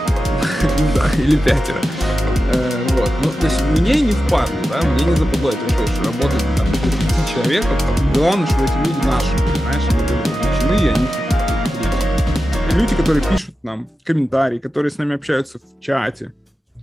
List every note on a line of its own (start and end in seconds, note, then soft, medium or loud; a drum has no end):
0.00 1.44 F3 medium
0.00 0.05 A#3 medium
0.00 1.44 A#3 medium
0.00 0.07 D#4 medium
0.00 1.44 D#4 medium
0.00 0.09 F4 medium
0.00 0.10 G#4 medium
0.00 1.44 G#4 medium
0.00 0.63 C#5 loud
0.05 0.56 A#3 medium
0.05 0.58 D#4 medium
0.05 0.59 F4 medium
0.05 1.27 C#5 loud
0.05 kick loud
0.05 closed hi-hat medium
0.05 ride medium
0.10 0.60 G#4 medium
0.16 cross-stick soft
0.16 closed hi-hat soft
0.25 kick medium
0.25 closed hi-hat medium
0.25 ride medium
0.42 snare loud
0.42 closed hi-hat medium
0.42 ride medium
0.52 closed hi-hat soft
0.58 0.94 F#1 loud
0.58 1.45 A#3 medium
0.58 1.46 D#4 medium
0.58 1.46 F4 medium
0.58 closed hi-hat medium
0.58 ride medium
0.63 1.47 C#5 loud
0.69 cross-stick soft
0.69 snare soft
0.69 closed hi-hat soft
0.78 closed hi-hat medium
0.78 ride medium
0.95 1.47 F#1 medium
0.95 kick loud
0.95 closed hi-hat medium
0.95 ride medium
1.04 snare soft
1.13 snare loud
1.13 closed hi-hat medium
1.13 ride medium
1.22 kick medium
1.22 cross-stick soft
1.31 closed hi-hat medium
1.31 ride medium
1.45 4.09 F#3 medium
1.45 1.96 C4 medium
1.45 4.09 C4 medium
1.45 1.98 F4 medium
1.45 1.99 F#4 medium
1.45 4.09 A#4 medium
1.45 4.09 F5 medium
1.45 kick loud
1.45 closed hi-hat medium
1.45 ride medium
1.51 2.00 A#4 medium
1.57 cross-stick soft
1.57 closed hi-hat soft
1.66 closed hi-hat medium
1.66 ride medium
1.83 snare loud
1.83 closed hi-hat medium
1.83 ride medium
1.92 closed hi-hat soft
1.98 2.34 G#1 loud
1.98 2.84 C4 medium
1.98 2.86 F4 medium
1.98 2.87 F#4 medium
1.98 closed hi-hat medium
1.98 ride medium
2.03 2.88 D#5 loud
2.10 cross-stick soft
2.18 closed hi-hat medium
2.18 ride medium
2.27 cross-stick medium
2.27 ride soft
2.36 2.52 F#1 medium
2.36 kick loud
2.36 closed hi-hat medium
2.36 ride medium
2.53 2.61 G#1 medium
2.53 snare loud
2.53 closed hi-hat medium
2.53 ride loud
2.62 cross-stick soft
2.62 snare soft
2.71 closed hi-hat medium
2.71 ride medium
2.85 3.37 C4 medium
2.85 3.38 F4 medium
2.85 3.39 F#4 medium
2.85 kick loud
2.85 closed hi-hat medium
2.85 ride medium
2.91 3.40 A#4 medium
2.97 cross-stick soft
2.97 closed hi-hat soft
3.06 kick medium
3.06 closed hi-hat medium
3.06 ride medium
3.23 snare loud
3.23 closed hi-hat medium
3.23 ride medium
3.32 closed hi-hat soft
3.38 3.75 G#1 loud
3.38 4.09 C4 medium
3.38 4.10 F4 medium
3.38 4.11 F#4 medium
3.38 closed hi-hat medium
3.38 ride medium
3.44 4.12 D#5 loud
3.50 cross-stick soft
3.50 snare soft
3.50 closed hi-hat soft
3.58 closed hi-hat medium
3.58 ride medium
3.76 4.13 G#1 medium
3.76 kick loud
3.76 closed hi-hat medium
3.76 ride medium
3.85 snare soft
3.94 snare loud
3.94 closed hi-hat medium
3.94 ride medium
4.03 cross-stick soft
4.11 4.45 C#2 loud
4.11 7.07 F3 medium
4.11 7.07 B3 medium
4.11 7.06 D#4 medium
4.11 7.07 A#4 medium
4.11 closed hi-hat medium
4.11 ride medium
4.26 4.77 B3 medium
4.26 4.79 D#4 medium
4.26 4.80 F4 medium
4.26 kick loud
4.26 closed hi-hat medium
4.26 ride medium
4.32 4.81 A#4 medium
4.38 cross-stick soft
4.38 closed hi-hat soft
4.46 closed hi-hat medium
4.46 ride medium
4.64 snare loud
4.64 closed hi-hat medium
4.64 ride medium
4.73 closed hi-hat soft
4.79 5.15 C#2 loud
4.79 5.65 B3 medium
4.79 5.67 D#4 medium
4.79 5.68 F4 medium
4.79 closed hi-hat medium
4.79 ride medium
4.84 5.69 C#5 loud
4.90 cross-stick soft
4.98 closed hi-hat loud
4.98 ride medium
5.08 cross-stick medium
5.08 ride soft
5.16 5.32 B1 loud
5.16 kick loud
5.16 closed hi-hat medium
5.16 ride medium
5.34 5.42 C#2 medium
5.34 snare loud
5.34 closed hi-hat medium
5.34 ride medium
5.43 cross-stick soft
5.43 snare soft
5.52 closed hi-hat medium
5.52 ride medium
5.66 6.17 B3 medium
5.66 6.19 D#4 medium
5.66 6.20 F4 medium
5.66 kick loud
5.66 closed hi-hat medium
5.66 ride medium
5.72 6.21 A#4 loud
5.78 cross-stick soft
5.78 closed hi-hat soft
5.87 kick medium
5.87 closed hi-hat medium
5.87 ride medium
5.96 closed hi-hat soft
6.04 snare loud
6.04 closed hi-hat medium
6.04 ride medium
6.13 closed hi-hat soft
6.19 6.39 C#2 loud
6.19 7.06 B3 medium
6.19 7.07 D#4 medium
6.19 7.08 F4 medium
6.19 closed hi-hat medium
6.19 ride medium
6.25 7.09 C#5 loud
6.31 cross-stick soft
6.31 snare soft
6.31 closed hi-hat soft
6.39 6.73 C#2 medium
6.39 closed hi-hat loud
6.39 ride loud
6.57 kick loud
6.57 closed hi-hat medium
6.57 ride medium
6.66 snare soft
6.73 7.08 G#1 medium
6.73 snare loud
6.73 snare medium
6.73 closed hi-hat medium
6.73 ride medium
6.83 kick medium
6.83 snare loud
6.83 high tom medium
6.83 ride medium
6.92 snare loud
6.92 closed hi-hat medium
6.92 ride medium
7.01 snare medium
7.07 12.67 F3 medium
7.07 7.58 A#3 medium
7.07 12.67 A#3 medium
7.07 7.60 D#4 medium
7.07 12.67 D#4 medium
7.07 7.61 F4 medium
7.07 9.88 G#4 medium
7.07 kick loud
7.07 closed hi-hat loud
7.07 ride medium
7.07 crash loud
7.12 7.61 G#4 medium
7.18 cross-stick soft
7.18 closed hi-hat soft
7.27 closed hi-hat medium
7.27 ride medium
7.44 snare loud
7.44 closed hi-hat loud
7.44 ride medium
7.53 closed hi-hat soft
7.59 7.96 F#1 loud
7.59 8.46 A#3 medium
7.59 8.47 D#4 medium
7.59 8.48 F4 medium
7.59 closed hi-hat medium
7.59 ride medium
7.65 8.49 C#5 loud
7.71 cross-stick soft
7.79 closed hi-hat medium
7.79 ride medium
7.88 cross-stick soft
7.88 ride soft
7.97 8.13 C#2 loud
7.97 kick loud
7.97 closed hi-hat medium
7.97 ride medium
8.15 8.23 F#1 medium
8.15 9.22 G#4 medium
8.15 snare loud
8.15 closed hi-hat medium
8.15 ride medium
8.23 snare soft
8.32 closed hi-hat medium
8.32 ride medium
8.47 8.98 A#3 medium
8.47 9.00 D#4 medium
8.47 9.01 F4 medium
8.47 kick loud
8.47 closed hi-hat medium
8.47 ride medium
8.53 9.02 G#4 medium
8.59 cross-stick soft
8.59 closed hi-hat soft
8.67 kick medium
8.67 closed hi-hat medium
8.67 ride medium
8.84 snare loud
8.84 closed hi-hat medium
8.84 ride medium
8.94 closed hi-hat soft
9.00 9.36 F#1 loud
9.00 9.86 A#3 medium
9.00 9.88 D#4 medium
9.00 9.89 F4 medium
9.00 closed hi-hat medium
9.00 ride medium
9.05 9.89 C#5 loud
9.11 cross-stick soft
9.11 snare soft
9.11 closed hi-hat soft
9.20 9.92 A#4 loud
9.20 cross-stick soft
9.20 closed hi-hat medium
9.20 ride medium
9.38 kick loud
9.38 closed hi-hat medium
9.38 ride medium
9.46 10.15 C#2 loud
9.46 snare soft
9.55 snare loud
9.55 closed hi-hat medium
9.55 ride medium
9.73 closed hi-hat medium
9.73 ride medium
9.87 10.38 A#3 medium
9.87 10.40 D#4 medium
9.87 10.41 F4 medium
9.87 10.27 C#5 loud
9.87 13.38 A#5 medium
9.87 kick loud
9.87 closed hi-hat medium
9.87 ride medium
9.93 10.42 G#4 medium
9.99 cross-stick soft
9.99 closed hi-hat soft
10.08 closed hi-hat medium
10.08 ride medium
10.25 11.30 D#5 loud
10.25 snare loud
10.25 closed hi-hat medium
10.25 ride medium
10.34 closed hi-hat soft
10.40 10.77 F#1 loud
10.40 11.26 A#3 medium
10.40 11.28 D#4 medium
10.40 11.29 F4 medium
10.40 closed hi-hat medium
10.40 ride medium
10.46 11.30 C#5 loud
10.52 cross-stick soft
10.60 closed hi-hat medium
10.60 ride loud
10.69 cross-stick soft
10.69 ride soft
10.78 10.94 C#2 loud
10.78 kick loud
10.78 closed hi-hat medium
10.78 ride medium
10.95 11.03 F#1 medium
10.95 snare loud
10.95 closed hi-hat medium
10.95 ride medium
11.04 snare medium
11.13 closed hi-hat medium
11.13 ride medium
11.28 11.79 A#3 medium
11.28 11.81 D#4 medium
11.28 11.81 F4 medium
11.28 11.67 F5 loud
11.28 kick loud
11.28 closed hi-hat medium
11.28 ride medium
11.33 11.82 G#4 medium
11.39 cross-stick soft
11.39 closed hi-hat soft
11.48 kick medium
11.48 closed hi-hat medium
11.48 ride medium
11.65 12.53 C#5 loud
11.65 snare loud
11.65 closed hi-hat medium
11.65 ride medium
11.74 closed hi-hat soft
11.80 12.17 F#1 loud
11.80 12.50 A#3 medium
11.80 12.51 D#4 medium
11.80 12.52 F4 medium
11.80 closed hi-hat medium
11.80 ride medium
11.86 12.53 C#5 loud
11.92 cross-stick soft
11.92 snare soft
11.92 closed hi-hat soft
12.01 cross-stick soft
12.01 closed hi-hat medium
12.01 ride medium
12.18 kick loud
12.18 closed hi-hat medium
12.18 ride medium
12.27 12.55 C#2 loud
12.27 snare soft
12.36 snare loud
12.36 closed hi-hat medium
12.36 ride medium
12.52 13.22 D#1 loud
12.52 12.60 A#3 medium
12.52 12.60 D#4 medium
12.52 12.60 F4 medium
12.52 12.61 C#5 loud
12.52 closed hi-hat medium
12.52 ride medium
12.68 13.38 F#3 medium
12.68 13.19 C4 medium
12.68 13.38 C4 medium
12.68 13.21 F4 medium
12.68 13.22 F#4 medium
12.68 13.38 F5 medium
12.68 kick loud
12.68 closed hi-hat medium
12.68 ride medium
12.74 13.23 A#4 loud
12.79 cross-stick soft
12.79 closed hi-hat soft
12.88 closed hi-hat medium
12.88 ride medium
13.06 snare loud
13.06 closed hi-hat medium
13.06 ride medium
13.15 closed hi-hat soft
13.21 13.38 G#1 loud
13.21 13.38 C4 medium
13.21 13.38 F4 medium
13.21 13.38 F#4 medium
13.21 13.38 A#4 loud
13.21 closed hi-hat medium
13.21 ride medium
13.26 13.38 D#5 loud
13.32 cross-stick soft